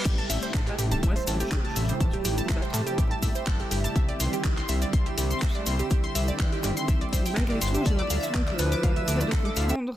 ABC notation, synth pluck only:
X:1
M:4/4
L:1/16
Q:1/4=123
K:Am
V:1 name="Synth pluck"
G a e c a G G a e c a G G a e c | a G G a e c a G G a e c a G G a | e d c' G G c' e d c' G G c' e d c' G | G c' e d c' G G c' e d c g G d c' G |
A d' f e d' d A d' f e d' d A d' f e |]